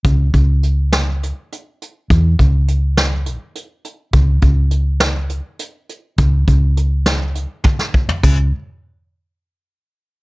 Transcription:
<<
  \new Staff \with { instrumentName = "Fingered electric bass" } { \clef bass \time 7/8 \key cis \minor \tempo 4 = 102 cis,8 cis,2 r4 | e,8 cis,2 r4 | cis,8 cis,2 r4 | cis,8 cis,2 r4 |
cis,8 r2. | }
  \new DrumStaff \with { instrumentName = "Drums" } \drummode { \time 7/8 <hh bd>8 <hh bd>8 hh8 <hh sn>8 hh8 hh8 hh8 | <hh bd>8 <hh bd>8 hh8 <hh sn>8 hh8 hh8 hh8 | <hh bd>8 <hh bd>8 hh8 <hh sn>8 hh8 hh8 hh8 | <hh bd>8 <hh bd>8 hh8 <hh sn>8 hh8 <bd tommh>16 sn16 bd16 tomfh16 |
<cymc bd>4. r4 r4 | }
>>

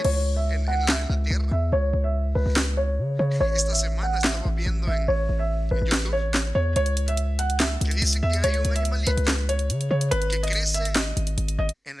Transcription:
<<
  \new Staff \with { instrumentName = "Felt piano" } { \time 4/4 \key cis \minor \tempo 4 = 143 cis''8. e''8. fis''8 e''4. e''8 | cis''8. e''8. b'4 cis''4 cis''8 | cis''8. e''8. fis''8 e''4. e''8 | cis''8. e''8. b'4 cis''4 cis''8 |
cis''8. e''8. fis''8 e''4. e''8 | cis''8. e''8. b'4 cis''4 cis''8 | b'8. dis''8. e''8 dis''4. dis''8 | }
  \new Staff \with { instrumentName = "808-style bass" } { \clef bass \time 4/4 \key cis \minor cis,2~ cis,8 cis,8 cis,8 e,8 | cis,8 cis,4 cis,16 cis,4~ cis,16 cis8 cis8 | a,,2~ a,,8 a,,8 a,,8 a,,8 | a,,8 a,,4 a,,16 a,,4.~ a,,16 e,8 |
cis,2~ cis,8 cis,8 cis,8 e,8 | cis,8 cis,4 cis,16 cis,4~ cis,16 cis8 cis8 | gis,,2~ gis,,8 gis,,8 gis,,8 gis,,8 | }
  \new DrumStaff \with { instrumentName = "Drums" } \drummode { \time 4/4 cymc4 r4 <hc sn>4 r4 | r4 r4 <hc sn>4 r4 | r4 r4 <hc sn>4 r4 | r4 r4 <hc sn>4 <hc sn>4 |
hh16 hh16 hh16 hh16 hh8 hh16 hh16 <hc hh sn>8 hh16 hh16 hh16 hh8 hh16 | hh16 hh16 hh16 hh16 hh8 hh16 hh16 <hc hh sn>8 hh16 hh16 hh16 hh8 hh16 | hh16 hh16 hh16 hh16 hh8 hh16 hh16 <hc hh sn>8 hh16 hh16 hh16 hh8 hh16 | }
>>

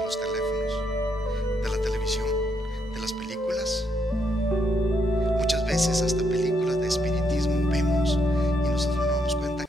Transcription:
<<
  \new Staff \with { instrumentName = "Synth texture" } { \time 4/4 \key a \dorian \tempo 4 = 75 b''1 | a''1~ | a''1 | }
  \new Staff \with { instrumentName = "Soft synth lead" } { \time 4/4 \key a \dorian d''4. b'8 a'4. r8 | c''4 d''4 e''4 c''8. r16 | d''4. e''8 d''4 d''8. r16 | }
  \new Staff \with { instrumentName = "Tine electric piano" } { \time 4/4 \key a \dorian r1 | r4 a8 <fis' g'>4. <e fis'>4~ | <e fis'>4 d'2 r4 | }
  \new Staff \with { instrumentName = "Synth drone" } { \time 4/4 \key a \dorian <a a'>1 | r1 | r1 | }
  \new Staff \with { instrumentName = "Sub bass" } { \clef bass \time 4/4 \key a \dorian g,,1 | a,,1 | b,,1 | }
>>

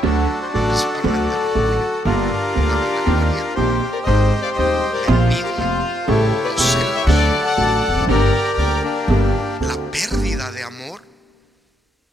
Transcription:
<<
  \new Staff \with { instrumentName = "Bandoneon" } { \time 4/4 \key g \minor \tempo 4 = 119 << { a'8. c''16 d''8. ees''16 d''4. r8 | bes'2. c''8. d''16 | ees''8. f''16 ees''8. d''16 c''8. bes'16 c''4 | cis''8. d''16 e''8. g''16 fis''8. a''8. r8 |
d''4 d''8 g'4. r4 | r1 | } \\ { <d' fis'>4 <fis' a'>4 <fis' a'>2 | <d' f'>2. g'4 | <g' c''>4 <g' c''>4 f'4 f'4 | <e' g'>4 <g' cis''>4 <a' d''>8. <d'' fis''>4~ <d'' fis''>16 |
<g' bes'>4. <bes d'>4. r4 | r1 | } >> }
  \new Staff \with { instrumentName = "Violin" } { \time 4/4 \key g \minor r2 a'4. r8 | g'2. g'8. bes'16 | c''8. d''16 c''8. bes'16 f'8. g'16 f'4 | a'8. b'16 cis''8. e''16 d''8. fis''8. r8 |
bes'4 bes'8 d'4. r4 | r1 | }
  \new Staff \with { instrumentName = "Grand piano" } { \clef bass \time 4/4 \key g \minor <d, d fis a fis'>8 r8 <a,, a, d fis a fis'>8 r8 <d, d fis a fis'>8 r8 <a,, a, d fis a fis'>8 r8 | <g,, g, d g bes f'>8 r8 <d, d g bes f'>8 r8 <ees, ees bes c' g'>8 r8 <bes,, bes, ees bes c' g'>8 r8 | <aes,, aes, ees aes c' g'>8 r8 <ees,, ees, ees aes c' g'>8 r8 <bes,, bes, c f bes f'>8 r8 <f,, f, c f bes f'>8 r8 | <a,, a, cis g a e'>8 r8 <e,, e, cis g a e'>8 r8 <d, d fis a fis'>8 r8 <a,, a, d fis a fis'>8 r32 e,32 f,32 fis,32 |
<g,, g, d g bes g'>8 r8 <d, d g bes g'>8 r8 <g,, g, d g bes g'>8 r8 <d, d a c' fis'>8 r8 | <g, bes d' g'>8 r2. r8 | }
  \new Staff \with { instrumentName = "Upright bass" } { \clef bass \time 4/4 \key g \minor d,16. r8 r32 a,,16. r8 r32 d,16. r8 r32 a,,16. r8 r32 | g,,16. r8 r32 d,16. r8 r32 ees,16. r8 r32 bes,,16. r8 r32 | aes,,16. r8 r32 ees,16. r8 r32 bes,,16. r8 r32 f,,16. r8 r32 | a,,16. r8 r32 e,,16. r8 r32 d,16. r8 r32 a,,16. r16 e,,32 f,,32 fis,,32 |
g,,16. r8 r32 d,16. r8 r32 g,,16. r8 r32 d,16. r8 r32 | g,,8 r2. r8 | }
>>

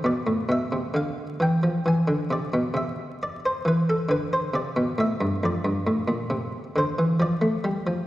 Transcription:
<<
  \new Staff \with { instrumentName = "Harpsichord" } { \time 3/4 \key a \minor \tempo 4 = 67 d''8 e''8 f''8 g''8 gis''8 d''8 | e''8 d''16 c''16 b'16 a'16 b'16 c''16 d''8 e''8 | \key f \major d''4. c''8 d''4 | }
  \new Staff \with { instrumentName = "Harpsichord" } { \clef bass \time 3/4 \key a \minor b,16 a,16 b,16 c16 d8 e16 f16 e16 d16 c16 b,16 | c4 e8 d8 c16 b,16 a,16 g,16 | \key f \major f,16 g,16 a,16 bes,16 c8 d16 e16 f16 a16 g16 f16 | }
>>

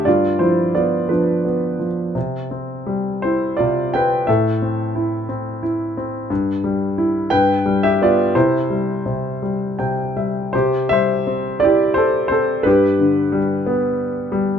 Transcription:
<<
  \new Staff \with { instrumentName = "Grand piano" } { \time 6/8 \key c \major \tempo 4. = 58 <f' d''>8 <e' c''>8 <f' d''>8 <d' b'>4 r8 | r4. <e' c''>8 <f' d''>8 <b' g''>8 | <a' e''>4. r4. | r4. <b' g''>8. <g' e''>16 <f' d''>8 |
<e' c''>2 g''8 e''8 | <g' c''>8 <c'' e''>4 <g' d''>8 <a' c''>8 <a' c''>8 | <g' b'>4 r2 | }
  \new Staff \with { instrumentName = "Grand piano" } { \clef bass \time 6/8 \key c \major g,8 f8 b8 f8 b8 f8 | c8 c'8 g8 c'8 c8 c'8 | a,8 c'8 e'8 c'8 e'8 c'8 | g,8 g8 e'8 g,8 g8 b8 |
c8 g8 c8 g8 c8 g8 | c8 g8 c'8 e'4 c'8 | g,8 d8 g8 b4 g8 | }
>>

